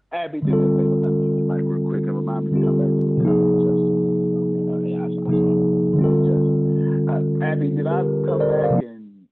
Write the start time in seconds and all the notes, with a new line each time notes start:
0.42 D3 G3
0.48 C4 F4
0.53 A4
2.51 D3 G3 C4
2.56 F4 G4
2.63 A4
3.17 C3 F3
3.23 A#3 D#4
3.28 G#4
5.27 C3 F3 A#3
5.31 D#4 G#4
5.93 D3 G3
5.99 C4 F4
6.04 A4
7.91 G4 A#4
8.28 A4 C5
8.40 A#4 D5
8.64 D5 F5
8.70 C3 F3
8.75 A#3 D#4